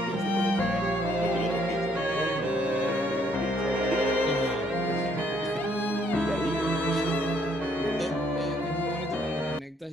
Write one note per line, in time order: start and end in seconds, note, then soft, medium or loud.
0.00 0.56 A#1 medium
0.00 0.13 F3 medium
0.00 0.15 A#3 medium
0.00 0.36 F4 medium
0.00 0.61 A#4 medium
0.00 0.61 C#5 medium
0.00 0.16 A#5 medium
0.13 0.50 F3 medium
0.13 0.61 G3 medium
0.13 0.62 G5 loud
0.36 0.59 F4 medium
0.58 3.29 A#1 medium
0.58 1.96 F3 medium
0.58 1.04 C#5 medium
0.58 1.98 F5 medium
0.81 1.18 G4 medium
1.04 1.41 D#4 medium
1.04 1.52 C5 medium
1.26 1.63 G4 medium
1.49 1.97 A#4 medium
1.49 1.86 C#5 medium
1.73 2.10 G4 medium
1.95 2.44 D#3 loud
1.95 2.42 C#5 medium
1.95 2.33 C#5 medium
1.95 2.42 D#5 loud
2.19 2.56 D#4 medium
2.42 3.36 C#3 medium
2.42 2.79 G3 medium
2.42 2.90 C5 medium
2.42 3.36 C#5 loud
2.66 3.02 D#4 medium
2.88 3.25 G3 medium
2.88 5.17 A#4 medium
3.11 3.34 D#4 medium
3.34 6.10 C2 medium
3.34 4.73 C3 loud
3.34 4.71 C5 loud
3.57 3.93 G#4 medium
3.79 4.16 D#4 medium
4.00 4.38 G#4 medium
4.23 4.61 C5 medium
4.46 4.84 G#4 medium
4.70 5.18 F3 loud
4.70 5.08 C5 medium
4.70 5.20 F5 loud
4.92 5.31 D#4 medium
5.16 5.65 D#3 medium
5.16 5.56 G#3 medium
5.16 6.13 G#4 medium
5.16 5.66 D#5 medium
5.40 5.79 D#4 medium
5.64 6.03 G#3 medium
5.64 6.15 G#3 medium
5.64 6.15 G#5 loud
5.89 6.14 D#4 medium
6.13 8.07 C#2 medium
6.13 7.62 E3 loud
6.13 7.13 E4 medium
6.13 7.61 E5 loud
6.36 6.77 A4 medium
6.62 7.02 C#4 medium
6.85 7.26 A4 medium
7.10 7.51 C#4 medium
7.10 7.63 G#4 medium
7.34 7.75 A4 medium
7.60 8.13 D#3 medium
7.60 8.01 C#4 medium
7.60 8.11 F#4 medium
7.60 8.12 D#5 medium
7.85 8.11 A3 medium
8.10 9.11 D2 medium
8.10 8.64 D3 medium
8.10 9.13 F4 medium
8.10 8.61 D5 medium
8.36 8.77 B4 soft
8.59 9.14 F3 medium
8.59 9.03 F4 medium
8.59 9.15 F5 loud
8.87 9.14 B4 medium
9.13 9.59 D#2 medium
9.13 9.59 D#3 medium
9.13 9.59 G4 medium
9.13 9.59 D#5 medium
9.40 9.59 A#4 medium